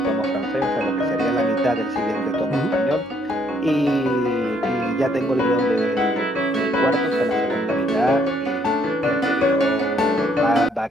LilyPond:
<<
  \new Staff \with { instrumentName = "Grand piano" } { \time 7/8 \key des \mixolydian \tempo 4 = 157 des''8 r4 aes''8 r8 ees''8 r8 | des''8 r4 aes''8 r8 ees''8 r8 | des''8 r4 aes''8 r8 ees''8 r8 | ces''8 r4 f''8 r8 des''8 r8 |
\key fis \minor b'8 r4 fis''8 r8 cis''8 r8 | b'8 r4 fis''8 r8 cis''8 r8 | cis''8 r4 a''8 r8 d''8 r8 | cis''8 r4 a''8 r8 d''8 r8 | }
  \new Staff \with { instrumentName = "Marimba" } { \time 7/8 \key des \mixolydian des''8 des''8 ees'8 ces''8 des'8 ges'8 des'8 | des''8 des''8 ees'8 ces''8 des'8 ges'8 des'8 | des''8 des''8 ees'8 ces''8 des'8 ges'8 des'8 | ces''8 ces''8 e'8 a'8 des'8 f'8 des'8 |
\key fis \minor cis'8 b'8 b'8 e'8 a'8 cis'8 fis'8 | cis'8 b'8 b'8 e'8 a'8 cis'8 fis'8 | cis'8 cis''8 cis''8 d'8 b'8 cis'8 e'8 | cis'8 cis''8 cis''8 d'8 b'8 cis'8 e'8 | }
  \new Staff \with { instrumentName = "Oboe" } { \time 7/8 \key des \mixolydian ees'2.~ ees'8~ | ees'2. r8 | r2. r8 | f'2. r8 |
\key fis \minor e'8 e'8 e'8 e'8 e'8 e'8 e'8 | e'8 e'8 e'8 e'8 e'8 e'8 r8 | d'8 d'8 d'8 d'8 d'8 d'8 d'8 | d'8 d'8 d'8 d'8 d'8 d'8 r8 | }
  \new Staff \with { instrumentName = "Grand piano" } { \clef bass \time 7/8 \key des \mixolydian ges8 des'8 ces'8 aes8 ges8 ees8 ces'8 | ges8 des'8 ces'8 aes8 ges8 ees8 ces'8 | ges8 des'8 ces'8 aes8 ges8 ees8 ces'8 | f8 ces'8 a8 g8 f8 e8 a8 |
\key fis \minor fis8 b8 a8 gis8 fis8 e8 a8 | fis8 b8 a8 gis8 fis8 e8 a8 | e8 cis'8 b8 a8 e8 d8 b8 | e8 cis'8 b8 a8 e8 d8 b8 | }
>>